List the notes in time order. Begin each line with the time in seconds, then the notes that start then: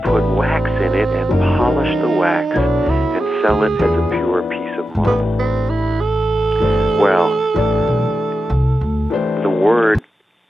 Already playing: E5
0.04 A1 E3 A3 B3 D4 G4 B4
0.38 C4
1.29 F#1 G3 C#4 D#4 E4 F#4 A#4
1.61 A#1 E3 G3 C#4 F#4 A#4
2.53 B1 F#3 B3 D4 E4 A4 C#5
2.86 C#2 E4
3.20 G#4
3.48 D2
3.79 E2 F3 B3 D4 E4 G#4
4.11 F3 B3 D4 E4 B4
4.95 G#1
5.04 A1 E3 A3 B3 D4 G4 B4
5.39 C4
5.70 E4
6.01 A4
6.60 G1 E3 A3 D4 G4 C5
7.54 A1 E3 A3 D4 G4 D5
7.87 B1
8.49 C2
8.81 D2
9.10 E3 A3 D4 G4 C5
9.95 G1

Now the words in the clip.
put wax in it and polish the wax and sell it as a pure piece of marble. Well, the word